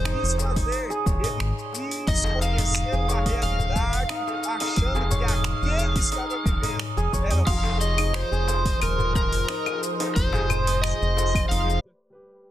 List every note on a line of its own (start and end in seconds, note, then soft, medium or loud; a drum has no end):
0.00 0.14 F1 loud
0.00 0.90 G#4 medium
0.00 0.35 C5 medium
0.00 1.06 C#5 medium
0.00 1.23 D#5 medium
0.00 7.45 C6 medium
0.05 0.56 D#4 medium
0.05 finger snap medium
0.05 open hi-hat soft
0.05 shaker soft
0.23 0.65 F1 medium
0.23 shaker soft
0.38 darbuka tek medium
0.38 shaker medium
0.56 2.07 D#4 medium
0.56 kick medium
0.56 open hi-hat medium
0.56 shaker soft
0.71 open hi-hat soft
0.71 darbuka ka medium
0.71 shaker soft
0.90 2.92 G#4 medium
0.90 shaker soft
1.06 1.19 D#1 loud
1.06 3.08 C#5 medium
1.06 kick medium
1.06 darbuka ka medium
1.06 shaker medium
1.23 3.26 D#5 medium
1.23 open hi-hat medium
1.23 darbuka ka soft
1.23 darbuka dum medium
1.23 shaker soft
1.40 1.52 G#1 medium
1.40 finger snap medium
1.40 open hi-hat soft
1.40 shaker soft
1.59 shaker soft
1.73 darbuka ka soft
1.73 shaker medium
1.91 open hi-hat medium
1.91 shaker soft
2.07 2.84 F1 loud
2.07 2.58 D#4 medium
2.07 2.42 D#5 loud
2.07 kick loud
2.07 open hi-hat soft
2.07 shaker soft
2.24 darbuka ka medium
2.24 darbuka tek medium
2.24 shaker soft
2.42 3.42 F5 loud
2.42 shaker medium
2.58 4.09 D#4 medium
2.58 open hi-hat medium
2.58 darbuka dum medium
2.58 shaker soft
2.75 finger snap medium
2.75 open hi-hat soft
2.75 shaker soft
2.92 3.34 F1 medium
2.92 4.94 G#4 medium
2.92 shaker soft
3.08 5.11 C#5 medium
3.08 darbuka tek medium
3.08 shaker medium
3.26 5.28 D#5 medium
3.26 kick medium
3.26 open hi-hat medium
3.26 shaker soft
3.42 3.94 D#1 medium
3.42 6.76 F5 medium
3.42 open hi-hat soft
3.42 shaker soft
3.59 darbuka dum medium
3.59 shaker soft
3.76 kick loud
3.76 darbuka tek medium
3.76 shaker medium
3.93 4.05 F1 medium
3.93 open hi-hat medium
3.93 darbuka ka soft
3.93 shaker soft
4.09 4.60 D#4 medium
4.09 finger snap medium
4.09 open hi-hat soft
4.09 shaker soft
4.28 darbuka tek medium
4.28 shaker soft
4.43 shaker medium
4.60 6.12 D#4 medium
4.60 open hi-hat medium
4.60 darbuka tek medium
4.60 shaker soft
4.76 5.54 F1 medium
4.76 kick loud
4.76 open hi-hat soft
4.76 shaker soft
4.95 6.97 G#4 medium
4.95 darbuka ka soft
4.95 darbuka tek medium
4.95 shaker soft
5.11 7.13 C#5 medium
5.11 darbuka dum medium
5.11 shaker medium
5.28 7.31 D#5 medium
5.28 open hi-hat medium
5.28 darbuka dum medium
5.28 shaker soft
5.44 finger snap medium
5.44 open hi-hat soft
5.44 shaker soft
5.62 6.04 F1 medium
5.62 shaker soft
5.77 darbuka tek medium
5.77 shaker medium
5.96 kick medium
5.96 open hi-hat medium
5.96 shaker soft
6.12 6.63 D#4 medium
6.12 open hi-hat soft
6.12 darbuka ka medium
6.12 shaker soft
6.30 shaker soft
6.45 6.58 D#1 loud
6.45 kick loud
6.45 darbuka ka medium
6.45 shaker medium
6.63 7.47 D#4 medium
6.63 open hi-hat medium
6.63 darbuka ka medium
6.63 darbuka dum medium
6.63 shaker soft
6.79 finger snap medium
6.79 open hi-hat soft
6.79 shaker soft
6.97 7.08 F1 medium
6.97 8.32 G#4 medium
6.97 shaker soft
7.12 7.32 F1 medium
7.12 8.54 C#5 medium
7.12 kick medium
7.12 darbuka ka soft
7.12 shaker medium
7.30 7.42 F2 medium
7.30 8.65 D#5 medium
7.30 open hi-hat medium
7.30 shaker soft
7.47 8.23 F1 loud
7.47 11.81 F3 medium
7.47 7.98 D#4 medium
7.47 7.80 F5 loud
7.47 11.81 C6 medium
7.47 kick loud
7.47 open hi-hat soft
7.47 crash medium
7.47 shaker soft
7.64 11.81 G#4 medium
7.64 darbuka ka soft
7.64 darbuka tek medium
7.64 shaker soft
7.81 8.15 D#5 loud
7.81 shaker medium
7.90 11.81 F4 medium
7.90 11.81 C5 medium
7.98 9.49 D#4 medium
7.98 open hi-hat medium
7.98 darbuka ka soft
7.98 claves medium
7.98 shaker soft
8.14 8.82 C5 loud
8.14 finger snap loud
8.14 open hi-hat soft
8.14 shaker soft
8.31 8.74 F1 medium
8.31 10.33 G#4 medium
8.31 shaker soft
8.48 10.49 C5 medium
8.48 darbuka tek medium
8.48 shaker medium
8.65 10.67 D#5 medium
8.65 kick medium
8.65 open hi-hat medium
8.65 darbuka ka soft
8.65 shaker soft
8.81 9.34 D#1 loud
8.81 9.14 A#4 medium
8.81 open hi-hat soft
8.81 claves medium
8.81 shaker soft
8.87 11.81 D#5 medium
8.99 darbuka dum medium
8.99 shaker soft
9.15 9.79 A#4 medium
9.15 kick loud
9.15 darbuka ka soft
9.15 darbuka tek medium
9.15 shaker medium
9.33 9.44 F1 medium
9.33 open hi-hat medium
9.33 shaker soft
9.48 9.99 D#4 medium
9.48 finger snap loud
9.48 open hi-hat soft
9.48 shaker soft
9.66 darbuka tek medium
9.66 claves medium
9.66 shaker soft
9.82 darbuka ka soft
9.82 shaker medium
10.00 11.50 D#4 medium
10.00 open hi-hat medium
10.00 darbuka tek medium
10.00 shaker soft
10.16 10.93 F1 loud
10.16 10.79 C5 medium
10.16 kick loud
10.16 open hi-hat soft
10.16 shaker soft
10.33 11.81 G#4 medium
10.33 darbuka tek medium
10.33 darbuka dum medium
10.33 shaker soft
10.50 11.81 C5 medium
10.50 darbuka dum medium
10.50 claves medium
10.50 shaker medium
10.67 11.81 D#5 medium
10.67 open hi-hat medium
10.67 darbuka ka soft
10.67 shaker soft
10.82 11.48 D#5 medium
10.82 finger snap loud
10.82 open hi-hat soft
10.82 shaker soft
11.01 11.43 F1 medium
11.01 shaker soft
11.17 darbuka tek medium
11.17 shaker medium
11.35 kick loud
11.35 open hi-hat medium
11.35 claves medium
11.35 shaker soft
11.49 11.81 F1 medium
11.49 11.81 D#4 medium
11.49 11.81 F5 loud
11.49 open hi-hat soft
11.49 shaker soft
11.69 darbuka tek soft
11.69 shaker soft